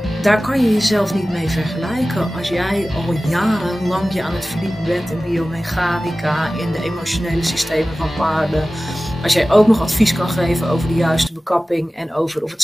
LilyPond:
<<
  \new Staff \with { instrumentName = "Electric slide guitar" } { \time 4/4 \key e \minor \tempo 4 = 170 c''4 r8 g''8 e''8 d''8 g''8 g''8 | e''8 d''8 g''8 g''8 e''8 d''8 g''8 e''8 | \tuplet 3/2 { r4 e''8 d''8 g''8 e''8 d''8 g''8 e''8 d''8 g''8 e''8 } | \tuplet 3/2 { d''8 g''8 e''8~ } e''4. r4. |
r8 a''8 g''8 e''8 d''8 a'8 g'8 e'8 | r1 | r1 | r1 | }
  \new Staff \with { instrumentName = "Distorted electric guitar" } { \clef bass \time 4/4 \key e \minor <a, e a>8 r4 <a, e a>8 r2 | <e, b, e>8 r4 <e, b, e>8 r2 | <e, b, e>8 r4 <e, b, e>8 r2 | <a, e a>8 r4 <a, e a>8 r2 |
<a, e a>8 r4 <a, e a>8 r2 | r8 <e, e>8 <a, a>4 <e, e>8 <d d'>8 <g, g>4 | <e, b, e>1 | <e, b, e>1 | }
  \new Staff \with { instrumentName = "Picked electric bass" } { \clef bass \time 4/4 \key e \minor a,,8 a,,8 a,,4 a,,8 a,,8 a,,8 g,,8 | e,,8 e,,8 e,,4 e,,8 e,,8 b,,8 e,,8 | e,,8 e,,8 e,,4 e,,8 e,,8 e,,8 gis,,8 | a,,8 a,,8 a,,4 a,,8 a,,8 e,,8 a,,8 |
a,,8 a,,8 a,,4 a,,8 a,,8 a,,8 g,,8 | r8 e,,8 a,,4 e,,8 d,8 g,,4 | e,,8 e,,8 e,,8 e,,8 e,,8 e,,8 e,,8 e,,8 | e,,8 e,,8 e,,8 e,,8 e,,8 e,,8 e,,8 c,8 | }
  \new DrumStaff \with { instrumentName = "Drums" } \drummode { \time 4/4 <cymc bd>8 cymc8 <cymc sn>8 cymc8 cymc8 cymc8 <cymc sn>8 cymc8 | <cymc bd>8 cymc8 <cymc sn>8 cymc8 cymc8 cymc8 <cymc sn>8 cymc8 | <cymc bd>8 cymc8 <cymc sn>8 cymc8 cymc8 cymc8 <cymc sn>8 cymc8 | <cymc bd>8 cymc8 <cymc sn>8 cymc8 cymc8 cymc8 <cymc sn>8 cymc8 |
<cymc bd>8 cymc8 <cymc sn>8 cymc8 cymc8 cymc8 <cymc sn>8 cymc8 | <cymc bd>8 <cymc bd>8 <cymc sn>8 cymc8 <cymc bd>8 <cymc bd>16 sn16 <cymc sn>8 sn8 | <cymc bd>4 <hho sn>8 bd8 hho8 bd8 <hho sn>8 bd8 | <hho bd>4 <hho sn>8 bd8 hho8 bd8 <hho sn>8 bd8 | }
>>